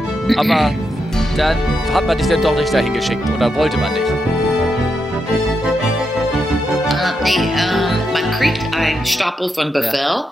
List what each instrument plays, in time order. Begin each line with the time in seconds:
0.03 cello section C2, timpani A2, viola section A3 A4, clarinet A4, violin section C5 E5 A5
0.08 double bass section C2
0.14 timpani A2
0.21 cello section C2, timpani A2, viola section A3 A4, violin section E5 A5
0.26 double bass section C2, timpani A2
0.36 timpani A2
0.45 timpani A2
0.52 timpani A2
0.59 cello section C2, double bass section C2, timpani A2, viola section A3 A4, violin section E5 A5
0.67 timpani A2
0.75 cello section C2, double bass section C2, timpani A2, viola section A3 A4, violin section C5 A5
0.80 timpani A2, violin section E5
0.90 timpani A2, french horn section G4
0.95 cello section C2, double bass section C2, timpani A2, viola section A3 A4, violin section B4 E5 G5 A5
1.11 cello section D2, double bass section D2, tuba D2, clarinet A3, viola section D4 F#4, french horn section F#4, oboe D5, violin section F#5 A5, flute F#5, concert bass drum, crash
1.29 double bass section D2, cello section D2, tuba D2, viola section F#3
1.47 tuba D2, double bass section D2, cello section D2, trombone section D3 A3, viola section A3, french horn section A4, violin section A5
1.65 cello section D2, tuba D2, double bass section D2, viola section D4, french horn section B4, violin section B5
1.82 french horn section A4, violin section A5
2.01 tuba D2, double bass section D2, cello section D2, trombone section D3 A3, viola section A3
2.17 tuba C2, cello section C2, double bass section C2, clarinet G3, viola section E4 G4, french horn section A4, violin section E5 A5 C6, oboe E5, flute G5
2.36 cello section C2, tuba C2, double bass section C2, viola section G3
2.52 cello section C2, tuba C2, double bass section C2, trombone section E3 G3, viola section C4
2.69 tuba C2, cello section C2, double bass section C2, viola section E4, french horn section G4, violin section G5
3.05 cello section C2, double bass section C2, tuba C2, trombone section E3 G3, viola section C4, french horn section G4, violin section G5
3.20 cello section D2, double bass section D2, tuba D2, clarinet A3, viola section D4 F#4, french horn section F#4, violin section F#5 A5
3.24 oboe D5, flute F#5
3.39 cello section D2, tuba D2, double bass section D2, viola section F#3
3.55 cello section D2, tuba D2, double bass section D2, trombone section F#3 A3, viola section A3, french horn section A4, violin section A5
3.70 cello section D2, double bass section D2, viola section D4, french horn section B4, violin section B5
3.74 tuba D2
3.90 french horn section A4, violin section A5
4.06 tuba D2, double bass section D2, cello section D2, trombone section F#3 A3, viola section A3
4.24 tuba E1, double bass section E1, timpani E2, cello section E2, viola section B3 B4, clarinet B3, french horn section A4, violin section E5 G5 A5, oboe E5, flute G5
4.41 tuba E1, double bass section E1, cello section E2, viola section E3
4.58 tuba E1, double bass section E1, cello section E2, trombone section G3 B3, viola section G3
4.76 double bass section E1, tuba E1, cello section E2, viola section B3, french horn section G4, violin section G5
5.11 double bass section E1, tuba E1, cello section E2, viola section G3, trombone section G3 B3
5.25 cello section A2, viola section C4 A4, clarinet C4, french horn section A4, oboe E5, violin section A5, flute A5
5.29 tuba A1, double bass section A1, violin section A5
5.44 double bass section A1, tuba A1, cello section A2, viola section E3, clarinet C4, oboe E5, flute A5
5.61 double bass section A1, tuba A1, cello section A2, trombone section E3 C4, viola section A3, clarinet C4, french horn section C5, oboe E5, flute A5, violin section C6
5.78 double bass section A1, tuba A1, cello section A2, viola section C4, clarinet C4, french horn section D5, oboe E5, flute A5, violin section D6
5.97 clarinet C4, french horn section C5, oboe E5, flute A5, violin section C6
6.14 tuba A1, double bass section A1, cello section A2, trombone section E3 C4, viola section A3, clarinet C4, oboe E5, flute A5
6.30 double bass section D2, tuba D2, cello section D3, viola section D4, clarinet D4, french horn section A4, violin section F#5 A5, oboe F#5, flute A5
6.48 double bass section D2, tuba D2, cello section D3, viola section F#3, clarinet D4, oboe F#5, flute A5
6.65 double bass section D2, tuba D2, cello section D3, trombone section F#3 D4, viola section A3, clarinet D4, french horn section C5, oboe F#5, flute A5, violin section C6
6.83 double bass section D2, tuba D2, cello section D3, viola section D4, clarinet D4, french horn section D5, oboe F#5, flute A5
6.87 violin section D6
7.00 clarinet D4, french horn section C5, oboe F#5, flute A5, violin section C6
7.18 double bass section D2, tuba D2, cello section D3, trombone section F#3, viola section A3, clarinet D4, french horn section F#4, oboe F#5, violin section F#5, flute A5
7.22 trombone section D4
7.34 tuba A1, double bass section A1, cello section A2, viola section C4 A4, clarinet C4, french horn section E4, oboe E5, violin section E5 A5, flute A5
7.39 violin section E5
7.51 double bass section A1, tuba A1, cello section A2, viola section E3, clarinet C4, flute A5
7.55 oboe E5
7.69 double bass section A1, tuba A1, cello section A2, trombone section E3 C4, viola section A3, clarinet C4, french horn section G4, oboe E5, violin section G5, flute A5
7.86 tuba A1, double bass section A1, cello section A2, viola section C4, clarinet C4, french horn section A4, oboe E5, violin section A5, flute A5
8.04 clarinet C4, french horn section F#4, oboe E5, violin section F#5, flute A5
8.22 tuba A1, double bass section A1, cello section A2, trombone section E3 C4, viola section A3, clarinet C4, oboe E5, flute A5
8.39 double bass section A1, tuba A1, timpani A2, cello section A2, viola section C4, clarinet C4, french horn section E4, oboe E5, violin section E5
8.43 flute A5
8.57 double bass section A1, cello section A2, viola section E3, clarinet C4, french horn section E4, oboe E5, violin section E5
8.61 tuba A1, flute A5
8.74 double bass section A1, cello section A2, trombone section E3 C4, viola section A3, clarinet C4, oboe E5
8.78 tuba A1, flute A5
8.91 double bass section B1, cello section B2, viola section B3 F#4, clarinet B3, french horn section B3, violin section B4 D#5
8.95 tuba B1, oboe D#5, flute A5
9.12 clarinet B3, oboe D#5, flute A5